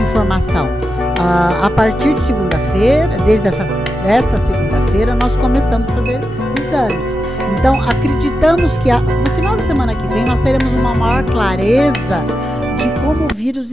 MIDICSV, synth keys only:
0, 0, Header, 1, 2, 480
1, 0, Start_track
1, 0, Tempo, 674157
1, 349, Time_signature, 4, 2, 24, 8
1, 9486, End_track
2, 0, Start_track
2, 0, Title_t, "Synth keys"
2, 0, Program_c, 0, 88
2, 0, Note_on_c, 0, 57, 79
2, 0, Note_on_c, 0, 66, 69
2, 0, Note_on_c, 0, 72, 86
2, 0, Note_on_c, 0, 83, 72
2, 214, Note_off_c, 0, 57, 0
2, 217, Note_off_c, 0, 66, 0
2, 221, Note_off_c, 0, 83, 0
2, 225, Note_off_c, 0, 72, 0
2, 338, Note_on_c, 0, 59, 77
2, 344, Note_on_c, 0, 66, 72
2, 350, Note_on_c, 0, 69, 71
2, 356, Note_on_c, 0, 74, 93
2, 488, Note_off_c, 0, 59, 0
2, 491, Note_off_c, 0, 66, 0
2, 494, Note_off_c, 0, 69, 0
2, 497, Note_off_c, 0, 74, 0
2, 695, Note_on_c, 0, 59, 79
2, 701, Note_on_c, 0, 66, 71
2, 709, Note_on_c, 0, 69, 70
2, 715, Note_on_c, 0, 74, 82
2, 1033, Note_off_c, 0, 59, 0
2, 1036, Note_off_c, 0, 66, 0
2, 1040, Note_off_c, 0, 69, 0
2, 1043, Note_off_c, 0, 74, 0
2, 1054, Note_on_c, 0, 59, 74
2, 1061, Note_on_c, 0, 66, 68
2, 1069, Note_on_c, 0, 69, 66
2, 1076, Note_on_c, 0, 74, 79
2, 1393, Note_off_c, 0, 59, 0
2, 1397, Note_off_c, 0, 66, 0
2, 1401, Note_off_c, 0, 69, 0
2, 1404, Note_off_c, 0, 74, 0
2, 1417, Note_on_c, 0, 59, 91
2, 1424, Note_on_c, 0, 66, 90
2, 1430, Note_on_c, 0, 69, 82
2, 1437, Note_on_c, 0, 74, 104
2, 1874, Note_off_c, 0, 59, 0
2, 1878, Note_off_c, 0, 66, 0
2, 1881, Note_off_c, 0, 69, 0
2, 1884, Note_off_c, 0, 74, 0
2, 1898, Note_on_c, 0, 59, 73
2, 1905, Note_on_c, 0, 66, 68
2, 1911, Note_on_c, 0, 69, 67
2, 1919, Note_on_c, 0, 74, 83
2, 2133, Note_off_c, 0, 59, 0
2, 2137, Note_off_c, 0, 66, 0
2, 2140, Note_off_c, 0, 69, 0
2, 2144, Note_off_c, 0, 74, 0
2, 2261, Note_on_c, 0, 59, 80
2, 2269, Note_on_c, 0, 66, 70
2, 2275, Note_on_c, 0, 69, 70
2, 2282, Note_on_c, 0, 74, 86
2, 2409, Note_off_c, 0, 59, 0
2, 2413, Note_off_c, 0, 66, 0
2, 2416, Note_off_c, 0, 69, 0
2, 2420, Note_off_c, 0, 74, 0
2, 2623, Note_on_c, 0, 59, 72
2, 2627, Note_on_c, 0, 66, 70
2, 2636, Note_on_c, 0, 69, 69
2, 2642, Note_on_c, 0, 74, 82
2, 2957, Note_off_c, 0, 59, 0
2, 2959, Note_off_c, 0, 66, 0
2, 2963, Note_off_c, 0, 69, 0
2, 2967, Note_off_c, 0, 74, 0
2, 2981, Note_on_c, 0, 59, 69
2, 2988, Note_on_c, 0, 66, 67
2, 2997, Note_on_c, 0, 69, 70
2, 3004, Note_on_c, 0, 74, 78
2, 3317, Note_off_c, 0, 59, 0
2, 3320, Note_off_c, 0, 66, 0
2, 3325, Note_off_c, 0, 69, 0
2, 3328, Note_off_c, 0, 74, 0
2, 3344, Note_on_c, 0, 59, 89
2, 3352, Note_on_c, 0, 66, 84
2, 3361, Note_on_c, 0, 69, 79
2, 3367, Note_on_c, 0, 74, 98
2, 3798, Note_off_c, 0, 59, 0
2, 3802, Note_off_c, 0, 66, 0
2, 3806, Note_off_c, 0, 69, 0
2, 3809, Note_off_c, 0, 74, 0
2, 3822, Note_on_c, 0, 59, 74
2, 3831, Note_on_c, 0, 66, 73
2, 3838, Note_on_c, 0, 69, 66
2, 3844, Note_on_c, 0, 74, 79
2, 4055, Note_off_c, 0, 59, 0
2, 4060, Note_off_c, 0, 66, 0
2, 4064, Note_off_c, 0, 69, 0
2, 4067, Note_off_c, 0, 74, 0
2, 4180, Note_on_c, 0, 57, 78
2, 4186, Note_on_c, 0, 66, 71
2, 4194, Note_on_c, 0, 71, 73
2, 4201, Note_on_c, 0, 72, 84
2, 4329, Note_off_c, 0, 57, 0
2, 4332, Note_off_c, 0, 66, 0
2, 4336, Note_off_c, 0, 71, 0
2, 4339, Note_off_c, 0, 72, 0
2, 4542, Note_on_c, 0, 57, 75
2, 4549, Note_on_c, 0, 66, 66
2, 4555, Note_on_c, 0, 71, 67
2, 4562, Note_on_c, 0, 72, 81
2, 4876, Note_off_c, 0, 57, 0
2, 4880, Note_off_c, 0, 66, 0
2, 4883, Note_off_c, 0, 71, 0
2, 4887, Note_off_c, 0, 72, 0
2, 4900, Note_on_c, 0, 57, 74
2, 4905, Note_on_c, 0, 66, 68
2, 4911, Note_on_c, 0, 83, 70
2, 4920, Note_on_c, 0, 72, 80
2, 5236, Note_off_c, 0, 57, 0
2, 5239, Note_off_c, 0, 66, 0
2, 5242, Note_off_c, 0, 83, 0
2, 5246, Note_off_c, 0, 72, 0
2, 5253, Note_on_c, 0, 57, 89
2, 5260, Note_on_c, 0, 66, 82
2, 5268, Note_on_c, 0, 83, 78
2, 5275, Note_on_c, 0, 72, 98
2, 5713, Note_off_c, 0, 57, 0
2, 5716, Note_off_c, 0, 66, 0
2, 5720, Note_off_c, 0, 83, 0
2, 5723, Note_off_c, 0, 72, 0
2, 5739, Note_on_c, 0, 57, 79
2, 5745, Note_on_c, 0, 66, 68
2, 5751, Note_on_c, 0, 83, 72
2, 5758, Note_on_c, 0, 72, 83
2, 5974, Note_off_c, 0, 57, 0
2, 5977, Note_off_c, 0, 66, 0
2, 5980, Note_off_c, 0, 83, 0
2, 5983, Note_off_c, 0, 72, 0
2, 6099, Note_on_c, 0, 57, 77
2, 6107, Note_on_c, 0, 66, 73
2, 6113, Note_on_c, 0, 71, 68
2, 6120, Note_on_c, 0, 72, 89
2, 6248, Note_off_c, 0, 57, 0
2, 6252, Note_off_c, 0, 66, 0
2, 6255, Note_off_c, 0, 71, 0
2, 6258, Note_off_c, 0, 72, 0
2, 6455, Note_on_c, 0, 57, 73
2, 6463, Note_on_c, 0, 66, 72
2, 6469, Note_on_c, 0, 83, 69
2, 6477, Note_on_c, 0, 72, 91
2, 6793, Note_off_c, 0, 57, 0
2, 6797, Note_off_c, 0, 66, 0
2, 6800, Note_off_c, 0, 83, 0
2, 6804, Note_off_c, 0, 72, 0
2, 6818, Note_on_c, 0, 57, 71
2, 6825, Note_on_c, 0, 66, 70
2, 6831, Note_on_c, 0, 83, 67
2, 6838, Note_on_c, 0, 72, 85
2, 7155, Note_off_c, 0, 57, 0
2, 7159, Note_off_c, 0, 66, 0
2, 7162, Note_off_c, 0, 83, 0
2, 7165, Note_off_c, 0, 72, 0
2, 7180, Note_on_c, 0, 57, 98
2, 7189, Note_on_c, 0, 66, 82
2, 7195, Note_on_c, 0, 83, 83
2, 7202, Note_on_c, 0, 72, 101
2, 7636, Note_off_c, 0, 57, 0
2, 7641, Note_off_c, 0, 66, 0
2, 7644, Note_off_c, 0, 83, 0
2, 7647, Note_off_c, 0, 72, 0
2, 7658, Note_on_c, 0, 57, 82
2, 7666, Note_on_c, 0, 66, 71
2, 7671, Note_on_c, 0, 83, 73
2, 7678, Note_on_c, 0, 72, 89
2, 7893, Note_off_c, 0, 57, 0
2, 7898, Note_off_c, 0, 66, 0
2, 7900, Note_off_c, 0, 83, 0
2, 7904, Note_off_c, 0, 72, 0
2, 8016, Note_on_c, 0, 59, 83
2, 8023, Note_on_c, 0, 66, 70
2, 8031, Note_on_c, 0, 69, 76
2, 8038, Note_on_c, 0, 74, 87
2, 8167, Note_off_c, 0, 59, 0
2, 8170, Note_off_c, 0, 66, 0
2, 8174, Note_off_c, 0, 69, 0
2, 8178, Note_off_c, 0, 74, 0
2, 8376, Note_on_c, 0, 59, 76
2, 8383, Note_on_c, 0, 66, 69
2, 8388, Note_on_c, 0, 69, 72
2, 8396, Note_on_c, 0, 74, 92
2, 8714, Note_off_c, 0, 59, 0
2, 8717, Note_off_c, 0, 66, 0
2, 8719, Note_off_c, 0, 69, 0
2, 8723, Note_off_c, 0, 74, 0
2, 8739, Note_on_c, 0, 59, 81
2, 8745, Note_on_c, 0, 66, 67
2, 8754, Note_on_c, 0, 69, 67
2, 8759, Note_on_c, 0, 74, 86
2, 9076, Note_off_c, 0, 59, 0
2, 9079, Note_off_c, 0, 66, 0
2, 9083, Note_off_c, 0, 69, 0
2, 9086, Note_off_c, 0, 74, 0
2, 9099, Note_on_c, 0, 59, 91
2, 9105, Note_on_c, 0, 66, 82
2, 9113, Note_on_c, 0, 69, 87
2, 9117, Note_on_c, 0, 74, 106
2, 9486, Note_off_c, 0, 59, 0
2, 9486, Note_off_c, 0, 66, 0
2, 9486, Note_off_c, 0, 69, 0
2, 9486, Note_off_c, 0, 74, 0
2, 9486, End_track
0, 0, End_of_file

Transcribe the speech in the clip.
informação. Uh, a partir de segunda-feira, desde essa, esta segunda-feira, nós começamos a fazer exames. Então, acreditamos que a, no final da semana que vem nós teremos uma maior clareza de como o vírus